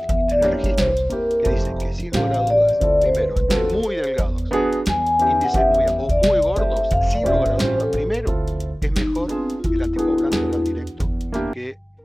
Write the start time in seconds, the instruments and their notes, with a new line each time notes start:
Already playing: vibraphone E5
0.09 upright bass E2, kick, closed hi-hat
0.29 vibraphone D5, closed hi-hat
0.41 grand piano A#3 D4 E4 G4, vibraphone C#5, snare, closed hi-hat
0.64 upright bass E2, kick, closed hi-hat
0.77 upright bass C2, vibraphone C5, snare, closed hi-hat
0.97 closed hi-hat
1.09 grand piano A#3 C4 E4 G4, closed hi-hat
1.13 vibraphone A#4
1.31 closed hi-hat
1.44 upright bass F1, grand piano A3 C4 E4 G4, kick, closed hi-hat
1.65 closed hi-hat
1.80 closed hi-hat
2.00 closed hi-hat
2.12 upright bass A1, grand piano C#3 C4 F4 G4, vibraphone F5, snare, closed hi-hat
2.34 closed hi-hat
2.47 vibraphone D5, closed hi-hat
2.69 closed hi-hat
2.80 upright bass D2, grand piano C4 E4 F4 A4, kick, closed hi-hat
3.02 closed hi-hat
3.06 vibraphone C5
3.15 closed hi-hat
3.19 vibraphone B4
3.36 upright bass C2, kick, closed hi-hat
3.48 upright bass D#2, grand piano C4 F4 F#4 A4, snare, closed hi-hat
3.54 vibraphone A4
3.70 closed hi-hat
3.83 vibraphone C5, closed hi-hat
4.04 closed hi-hat
4.18 upright bass E2, kick, closed hi-hat
4.38 closed hi-hat
4.51 grand piano B3 D4 F#4 G#4, closed hi-hat
4.73 closed hi-hat
4.86 upright bass E2, vibraphone G#5, snare, closed hi-hat
5.07 closed hi-hat
5.19 grand piano B3 C#4 E4 G4, closed hi-hat
5.41 vibraphone F#5, closed hi-hat
5.53 upright bass E2, grand piano B3 C#4 E4 G4, kick, closed hi-hat
5.58 vibraphone E5
5.74 closed hi-hat
5.88 snare, closed hi-hat
6.09 upright bass E2, vibraphone D5, kick, closed hi-hat
6.23 upright bass C2, snare, closed hi-hat
6.42 closed hi-hat
6.55 grand piano A3 C4 E4 G4, kick, closed hi-hat
6.59 vibraphone E5
6.77 closed hi-hat
6.91 upright bass F1, vibraphone F5, kick, closed hi-hat
7.11 vibraphone D5, closed hi-hat
7.23 upright bass E1, grand piano C4 C#4 F4 G4, vibraphone E5, closed hi-hat
7.46 upright bass G1, closed hi-hat
7.57 upright bass A1, grand piano C4 C#4 F4 G4, snare, closed hi-hat
7.61 vibraphone C5
7.80 vibraphone A4, closed hi-hat
7.93 upright bass A1, closed hi-hat
8.14 closed hi-hat
8.26 upright bass D2, grand piano C4 E4 F4 A4, kick, closed hi-hat
8.48 closed hi-hat
8.60 closed hi-hat
8.82 upright bass C2, kick, closed hi-hat
8.96 upright bass D#2, vibraphone D#4, snare, closed hi-hat
9.15 vibraphone D4, closed hi-hat
9.28 grand piano B3 D4 F4 G#4, vibraphone C4, closed hi-hat
9.50 closed hi-hat
9.60 vibraphone F4
9.64 upright bass E2, vibraphone E4, kick, closed hi-hat
9.84 closed hi-hat
9.96 grand piano B3 D4 F#4 G#4, closed hi-hat
10.18 closed hi-hat
10.30 upright bass E2, grand piano B3 D4 F#4 G#4, snare, closed hi-hat
10.53 closed hi-hat
10.66 closed hi-hat
10.87 closed hi-hat
11.00 upright bass E2, kick, closed hi-hat
11.21 closed hi-hat
11.32 grand piano A#3 D4 E4 G4, snare, closed hi-hat